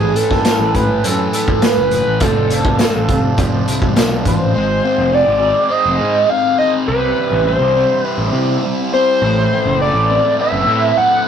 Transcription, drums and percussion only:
0.16 closed hi-hat medium
0.31 kick medium
0.31 snare soft
0.45 snare loud
0.45 closed hi-hat medium
0.45 tambourine medium
0.75 kick medium
0.75 closed hi-hat medium
1.04 closed hi-hat medium
1.33 closed hi-hat medium
1.48 kick medium
1.62 snare loud
1.62 closed hi-hat medium
1.62 tambourine medium
1.91 closed hi-hat medium
2.20 kick loud
2.20 closed hi-hat medium
2.50 closed hi-hat medium
2.65 kick medium
2.79 snare loud
2.79 closed hi-hat medium
2.79 tambourine medium
3.09 kick medium
3.09 closed hi-hat medium
3.38 kick medium
3.38 closed hi-hat medium
3.68 closed hi-hat medium
3.82 kick medium
3.96 snare loud
3.96 closed hi-hat medium
3.96 tambourine medium
4.25 kick medium
4.25 closed hi-hat medium

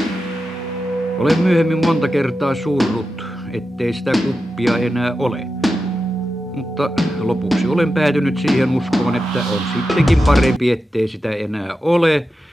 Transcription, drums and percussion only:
1.30 snare medium
1.83 snare medium
2.80 snare medium
4.14 snare medium
4.67 snare medium
5.64 snare medium
6.98 snare medium
7.51 snare medium
8.48 snare medium
8.93 snare medium
9.90 snare medium
10.00 mid tom medium
10.08 kick loud
10.08 closed hi-hat medium
10.08 crash loud
10.25 closed hi-hat medium
10.35 snare medium
10.35 tambourine medium
10.43 closed hi-hat medium

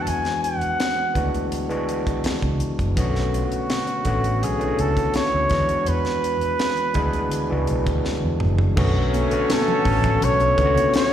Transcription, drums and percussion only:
0.07 closed hi-hat medium
0.25 snare soft
0.25 closed hi-hat soft
0.44 closed hi-hat medium
0.61 closed hi-hat soft
0.80 snare loud
0.80 closed hi-hat medium
1.15 kick medium
1.15 closed hi-hat medium
1.34 closed hi-hat soft
1.52 closed hi-hat medium
1.70 closed hi-hat soft
1.89 closed hi-hat medium
2.07 kick medium
2.07 closed hi-hat soft
2.24 snare loud
2.24 closed hi-hat medium
2.42 kick medium
2.42 closed hi-hat soft
2.60 closed hi-hat medium
2.79 kick medium
2.79 closed hi-hat soft
2.97 kick loud
2.97 closed hi-hat medium
3.15 snare soft
3.34 closed hi-hat medium
3.52 closed hi-hat soft
3.70 snare medium
3.70 closed hi-hat medium
3.87 closed hi-hat soft
4.05 kick medium
4.05 closed hi-hat medium
4.24 closed hi-hat soft
4.43 closed hi-hat medium
4.61 closed hi-hat soft
4.79 closed hi-hat medium
4.97 kick medium
4.97 closed hi-hat medium
5.14 snare loud
5.14 closed hi-hat medium
5.50 kick medium
5.50 snare soft
5.50 closed hi-hat medium
5.69 closed hi-hat soft
5.86 closed hi-hat medium
6.05 snare soft
6.05 closed hi-hat soft
6.24 closed hi-hat medium
6.41 closed hi-hat soft
6.59 snare medium
6.59 closed hi-hat medium
6.77 closed hi-hat soft
6.94 kick medium
6.94 closed hi-hat medium
7.13 closed hi-hat soft
7.32 closed hi-hat medium
7.67 closed hi-hat medium
7.87 kick medium
7.87 closed hi-hat soft
8.05 snare soft
8.40 mid tom medium
8.58 floor tom medium
8.77 kick loud
8.77 crash loud
8.77 muted conga soft
9.14 closed hi-hat medium
9.14 high conga medium
9.31 closed hi-hat soft
9.49 snare loud
9.49 closed hi-hat loud
9.49 muted conga soft
9.49 high conga medium
9.68 muted conga soft
9.68 low conga medium
9.85 kick medium
9.85 open hi-hat medium
10.04 kick medium
10.04 closed hi-hat soft
10.04 low conga medium
10.22 closed hi-hat loud
10.40 closed hi-hat soft
10.40 muted conga soft
10.58 kick loud
10.58 closed hi-hat medium
10.75 closed hi-hat medium
10.75 high conga medium
10.94 snare loud
10.94 closed hi-hat medium
10.94 muted conga soft

